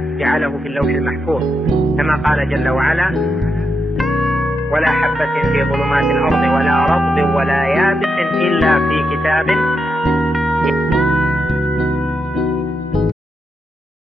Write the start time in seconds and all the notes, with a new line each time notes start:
Already playing: D#2 D#3 A#3 C#4 F#4
0.23 D#3 A#3 C#4 F#4
0.81 D#2 D#3 A#3 C#4 F#4
1.38 D#3 A#3 C#4 G#4
1.65 C#2 E3 B3 D#4
1.71 F#4
2.26 C#2
2.54 E3 B3 D#4 F#4
3.09 E3 B3
3.14 D#4 G#4
3.28 F#2
3.42 G#1
3.96 B1 D#3 B3
4.00 C#4 A#4 C#5
4.85 D#3 B3 C#4 A#4 B4
5.15 A#4
5.42 B1 D#3 B3 C#4 A#4
5.74 G#4
6.00 D#3 B3 C#4 B4
6.27 E2 E3 G3
6.31 B3 G4 F#5
6.60 G4
6.88 E2
7.15 E3 G3 B3 F#5
7.73 E3 G3 B3 F#4
8.04 D#5
8.31 E3 G3 B3 G4
8.58 D#2 D#3 A#3
8.62 C#4 F#4 C#5
9.46 D#3 A#3 C#4 F#4 B4
9.77 A#4
10.04 D#2 D#3 A#3 C#4 F#4
10.35 A#4
10.61 D#3 A#3 C#4 G#4
10.88 C#2 E3 B3 B4
10.93 D#4 F#4
11.49 C#2
11.77 E3 B3 D#4 F#4
12.34 E3 B3 D#4 F#4
12.92 G#1 E3 B3 D#4 G#4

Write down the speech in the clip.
جعله في اللوح المحفوظ كما قال جل وعلا ولا حبة في ظلمات الأرض ولا رطب ولا يابس إلا في كتاب